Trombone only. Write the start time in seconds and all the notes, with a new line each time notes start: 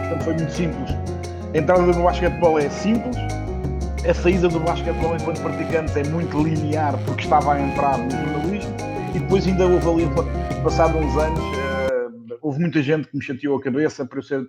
Already playing: C#3
0.21 A#2
0.39 A#2
1.58 C3
1.74 C3
2.10 F3
2.45 D#3
2.62 A#2
2.97 C#3
3.14 D#3
4.33 A#2
4.51 C#3
4.86 F3
5.20 D#3
5.38 C#3
5.72 A#2
5.89 A#2
7.07 C3
7.24 C3
7.60 F3
8.11 D#3
8.62 C3
8.79 D#3
9.14 D#3
9.49 C#3
9.65 C3
10.00 C#3
10.27 A#2
10.34 C3
10.70 E3
11.03 G3
11.37 G3